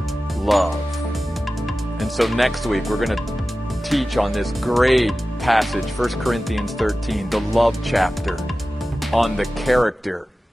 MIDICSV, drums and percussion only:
0, 0, Header, 1, 2, 480
1, 0, Start_track
1, 0, Tempo, 425532
1, 1535, Time_signature, 4, 2, 24, 8
1, 11083, End_track
2, 0, Start_track
2, 0, Title_t, "Drums"
2, 95, Note_on_c, 9, 42, 82
2, 208, Note_off_c, 9, 42, 0
2, 335, Note_on_c, 9, 46, 57
2, 336, Note_on_c, 9, 36, 70
2, 448, Note_off_c, 9, 46, 0
2, 449, Note_off_c, 9, 36, 0
2, 576, Note_on_c, 9, 38, 124
2, 576, Note_on_c, 9, 42, 82
2, 689, Note_off_c, 9, 38, 0
2, 689, Note_off_c, 9, 42, 0
2, 816, Note_on_c, 9, 42, 53
2, 928, Note_off_c, 9, 42, 0
2, 1055, Note_on_c, 9, 42, 82
2, 1168, Note_off_c, 9, 42, 0
2, 1295, Note_on_c, 9, 46, 84
2, 1297, Note_on_c, 9, 36, 62
2, 1408, Note_off_c, 9, 46, 0
2, 1410, Note_off_c, 9, 36, 0
2, 1536, Note_on_c, 9, 42, 72
2, 1537, Note_on_c, 9, 36, 115
2, 1648, Note_off_c, 9, 42, 0
2, 1650, Note_off_c, 9, 36, 0
2, 1661, Note_on_c, 9, 77, 85
2, 1774, Note_off_c, 9, 77, 0
2, 1775, Note_on_c, 9, 42, 49
2, 1888, Note_off_c, 9, 42, 0
2, 1901, Note_on_c, 9, 77, 65
2, 1903, Note_on_c, 9, 36, 105
2, 2014, Note_off_c, 9, 77, 0
2, 2016, Note_off_c, 9, 36, 0
2, 2016, Note_on_c, 9, 42, 76
2, 2129, Note_off_c, 9, 42, 0
2, 2254, Note_on_c, 9, 46, 60
2, 2257, Note_on_c, 9, 36, 64
2, 2367, Note_off_c, 9, 46, 0
2, 2370, Note_off_c, 9, 36, 0
2, 2494, Note_on_c, 9, 38, 125
2, 2494, Note_on_c, 9, 42, 77
2, 2607, Note_off_c, 9, 38, 0
2, 2607, Note_off_c, 9, 42, 0
2, 2620, Note_on_c, 9, 77, 67
2, 2733, Note_off_c, 9, 77, 0
2, 2734, Note_on_c, 9, 42, 52
2, 2846, Note_off_c, 9, 42, 0
2, 2974, Note_on_c, 9, 42, 78
2, 3087, Note_off_c, 9, 42, 0
2, 3215, Note_on_c, 9, 46, 89
2, 3327, Note_off_c, 9, 46, 0
2, 3455, Note_on_c, 9, 42, 73
2, 3456, Note_on_c, 9, 36, 120
2, 3568, Note_off_c, 9, 42, 0
2, 3569, Note_off_c, 9, 36, 0
2, 3580, Note_on_c, 9, 77, 82
2, 3693, Note_off_c, 9, 77, 0
2, 3695, Note_on_c, 9, 42, 53
2, 3808, Note_off_c, 9, 42, 0
2, 3822, Note_on_c, 9, 36, 98
2, 3934, Note_off_c, 9, 36, 0
2, 3935, Note_on_c, 9, 42, 80
2, 4047, Note_off_c, 9, 42, 0
2, 4174, Note_on_c, 9, 46, 59
2, 4175, Note_on_c, 9, 36, 64
2, 4287, Note_off_c, 9, 46, 0
2, 4288, Note_off_c, 9, 36, 0
2, 4414, Note_on_c, 9, 38, 115
2, 4414, Note_on_c, 9, 42, 82
2, 4527, Note_off_c, 9, 38, 0
2, 4527, Note_off_c, 9, 42, 0
2, 4653, Note_on_c, 9, 42, 51
2, 4766, Note_off_c, 9, 42, 0
2, 4894, Note_on_c, 9, 42, 77
2, 5007, Note_off_c, 9, 42, 0
2, 5133, Note_on_c, 9, 46, 87
2, 5136, Note_on_c, 9, 36, 61
2, 5246, Note_off_c, 9, 46, 0
2, 5248, Note_off_c, 9, 36, 0
2, 5373, Note_on_c, 9, 42, 76
2, 5376, Note_on_c, 9, 36, 114
2, 5486, Note_off_c, 9, 42, 0
2, 5489, Note_off_c, 9, 36, 0
2, 5499, Note_on_c, 9, 77, 78
2, 5612, Note_off_c, 9, 77, 0
2, 5615, Note_on_c, 9, 42, 54
2, 5728, Note_off_c, 9, 42, 0
2, 5740, Note_on_c, 9, 77, 66
2, 5743, Note_on_c, 9, 36, 101
2, 5853, Note_off_c, 9, 77, 0
2, 5853, Note_on_c, 9, 42, 80
2, 5855, Note_off_c, 9, 36, 0
2, 5966, Note_off_c, 9, 42, 0
2, 6094, Note_on_c, 9, 46, 62
2, 6097, Note_on_c, 9, 36, 66
2, 6207, Note_off_c, 9, 46, 0
2, 6210, Note_off_c, 9, 36, 0
2, 6334, Note_on_c, 9, 38, 121
2, 6334, Note_on_c, 9, 42, 80
2, 6447, Note_off_c, 9, 38, 0
2, 6447, Note_off_c, 9, 42, 0
2, 6461, Note_on_c, 9, 77, 62
2, 6574, Note_off_c, 9, 77, 0
2, 6575, Note_on_c, 9, 42, 54
2, 6688, Note_off_c, 9, 42, 0
2, 6814, Note_on_c, 9, 42, 83
2, 6927, Note_off_c, 9, 42, 0
2, 7055, Note_on_c, 9, 46, 94
2, 7168, Note_off_c, 9, 46, 0
2, 7294, Note_on_c, 9, 42, 79
2, 7298, Note_on_c, 9, 36, 115
2, 7407, Note_off_c, 9, 42, 0
2, 7411, Note_off_c, 9, 36, 0
2, 7420, Note_on_c, 9, 77, 75
2, 7533, Note_off_c, 9, 77, 0
2, 7534, Note_on_c, 9, 42, 54
2, 7647, Note_off_c, 9, 42, 0
2, 7660, Note_on_c, 9, 77, 61
2, 7664, Note_on_c, 9, 36, 98
2, 7773, Note_off_c, 9, 77, 0
2, 7775, Note_on_c, 9, 42, 83
2, 7776, Note_off_c, 9, 36, 0
2, 7888, Note_off_c, 9, 42, 0
2, 8014, Note_on_c, 9, 46, 63
2, 8018, Note_on_c, 9, 36, 65
2, 8127, Note_off_c, 9, 46, 0
2, 8131, Note_off_c, 9, 36, 0
2, 8254, Note_on_c, 9, 38, 117
2, 8254, Note_on_c, 9, 42, 83
2, 8367, Note_off_c, 9, 38, 0
2, 8367, Note_off_c, 9, 42, 0
2, 8494, Note_on_c, 9, 42, 56
2, 8607, Note_off_c, 9, 42, 0
2, 8734, Note_on_c, 9, 42, 83
2, 8847, Note_off_c, 9, 42, 0
2, 8975, Note_on_c, 9, 46, 95
2, 8977, Note_on_c, 9, 36, 60
2, 9088, Note_off_c, 9, 46, 0
2, 9090, Note_off_c, 9, 36, 0
2, 9214, Note_on_c, 9, 42, 84
2, 9217, Note_on_c, 9, 36, 118
2, 9327, Note_off_c, 9, 42, 0
2, 9330, Note_off_c, 9, 36, 0
2, 9341, Note_on_c, 9, 77, 77
2, 9454, Note_off_c, 9, 77, 0
2, 9455, Note_on_c, 9, 42, 59
2, 9459, Note_on_c, 9, 63, 65
2, 9568, Note_off_c, 9, 42, 0
2, 9572, Note_off_c, 9, 63, 0
2, 9581, Note_on_c, 9, 77, 60
2, 9582, Note_on_c, 9, 36, 108
2, 9694, Note_off_c, 9, 77, 0
2, 9695, Note_off_c, 9, 36, 0
2, 9696, Note_on_c, 9, 42, 84
2, 9809, Note_off_c, 9, 42, 0
2, 9936, Note_on_c, 9, 36, 64
2, 9936, Note_on_c, 9, 46, 62
2, 10048, Note_off_c, 9, 46, 0
2, 10049, Note_off_c, 9, 36, 0
2, 10063, Note_on_c, 9, 64, 82
2, 10175, Note_on_c, 9, 38, 127
2, 10175, Note_on_c, 9, 42, 82
2, 10176, Note_off_c, 9, 64, 0
2, 10287, Note_off_c, 9, 38, 0
2, 10287, Note_off_c, 9, 42, 0
2, 10301, Note_on_c, 9, 77, 58
2, 10414, Note_off_c, 9, 77, 0
2, 10415, Note_on_c, 9, 42, 55
2, 10528, Note_off_c, 9, 42, 0
2, 10654, Note_on_c, 9, 42, 85
2, 10766, Note_off_c, 9, 42, 0
2, 10894, Note_on_c, 9, 46, 88
2, 11007, Note_off_c, 9, 46, 0
2, 11014, Note_on_c, 9, 64, 78
2, 11083, Note_off_c, 9, 64, 0
2, 11083, End_track
0, 0, End_of_file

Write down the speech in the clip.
love. And so next week we're going to teach on this great passage, 1 Corinthians 13, the love chapter, on the character